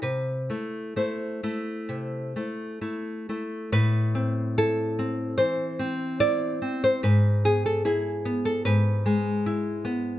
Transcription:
\new Staff \with { instrumentName = "Nylon-string guitar" } { \time 4/4 \key a \minor \tempo 4 = 73 << { b'4 c''2~ c''8 r8 | b'4 a'4 c''4 d''8. c''16 | b'8 gis'16 a'16 gis'8. a'16 b'4. r8 | } \\ { c8 <a e'>8 <a e'>8 <a e'>8 c8 <a e'>8 <a e'>8 <a e'>8 | a,8 c'8 e'8 c'8 e8 c'8 e'8 c'8 | gis,8 b8 e'8 b8 gis,8 gis8 e'8 b8 | } >> }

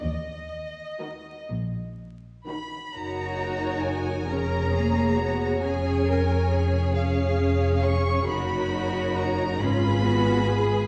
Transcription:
<<
  \new Staff \with { instrumentName = "Violin section" } { \time 6/8 \key ees \minor \tempo 4. = 45 ees''4. r4 ces'''8 | \key fis \major ais''4 gis''8 ais''4. | gis''4. eis''4 cis'''8 | b''4 ais''8 b''4. | }
  \new Staff \with { instrumentName = "Violin section" } { \time 6/8 \key ees \minor r4 <ges' bes'>8 r4 <ges' bes'>8 | \key fis \major <ais' cis''>4. cis''4.~ | cis''2. | <ais' cis''>4. <gis' b'>4. | }
  \new Staff \with { instrumentName = "Cello section" } { \time 6/8 \key ees \minor ees,4. bes,4. | \key fis \major fis'4. ais'8 gis'8 fis'8 | gis'8 ais'8 gis'2 | fis'4. eis'8 fis'8 gis'8 | }
  \new Staff \with { instrumentName = "Viola section" } { \time 6/8 \key ees \minor << { r4 ees'8 r4 ees'8 | \key fis \major fis'4. gis'4. | gis'8 ais'8 gis'8 gis'4. | fis'4. eis'4. | } \\ { r4 ees8 r4 ees8 | dis'4. cis'8 ais8 b8 | cis'4. cis'4. | dis'4. cis'8 b8 gis8 | } >> }
  \new Staff \with { instrumentName = "Double bass section" } { \clef bass \time 6/8 \key ees \minor ees,4. bes,,4. | \key fis \major fis,,4. eis,,4. | eis,,2. | fis,,4. gis,,4. | }
>>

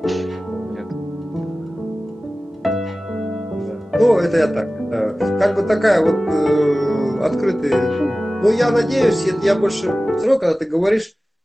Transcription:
<<
  \new Staff \with { instrumentName = "Upright piano" } { \time 6/8 \key g \major \tempo 4. = 47 <fis' a'>4. r4. | <b' e''>4. <b' d''>4. | <g' b'>4 <fis' a'>16 <e' g'>16 <d' a'>4. | <fis' b'>4. <fis' a'>4 <g' b'>16 <fis' a'>16 | }
  \new Staff \with { instrumentName = "Upright piano" } { \time 6/8 \key g \major <fis, d'>8 a8 d8 e8 a8 d'8 | g,8 a8 g8 d8 a8 b8 | g,8 a8 g8 d8 a8 b8 | fis,8 a8 d8 e8 a8 d'8 | }
>>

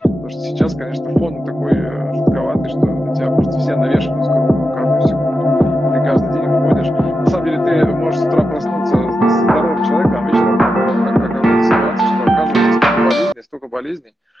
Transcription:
<<
  \new Staff \with { instrumentName = "Clean electric guitar" } { \time 4/4 \key d \minor \tempo 4 = 108 << { r1 | r1 | r1 | r1 |
r1 | r4. a''8 g''8 a''8 d''8 d''8 | } \\ { r1 | r1 | r1 | r1 |
r8 <bes f' g' a'>8. r4 r16 <bes f' g' a'>8 r16 <bes f' g' c''>16 r8 | r8 <bes f' g' a'>8. r4 r16 <bes f' g' a'>8 r16 <bes f' g' a'>16 r8 | } >> }
  \new Staff \with { instrumentName = "String section" } { \time 4/4 \key d \minor << { <c' e''>1~ | <c' e''>1~ | <c' e''>1~ | <c' e''>2.~ <c' e''>8 a''8~ |
a''2.~ a''8 r8 | r1 | } \\ { <d f'>1~ | <d f'>1~ | <d f'>1~ | <d f'>2.~ <d f'>8 <g bes>8~ |
<g bes>1~ | <g bes>1 | } >> }
  \new DrumStaff \with { instrumentName = "Drums" } \drummode { \time 4/4 bd8 hho8 bd8 hho8 bd8 hho8 bd8 hho8 | bd8 <hho bd>8 bd8 hho8 bd8 hho8 bd8 hho8 | bd8 hho8 bd8 hho8 bd8 hho8 bd8 hho8 | bd8 <hho bd>8 bd8 hho8 bd8 hho8 bd8 hho8 |
bd8 hho8 <hc bd>8 hho8 bd8 hho8 <hc bd>8 hho8 | bd8 <hho bd>8 <hc bd>8 hho8 bd8 hho8 <hc bd>8 hho8 | }
>>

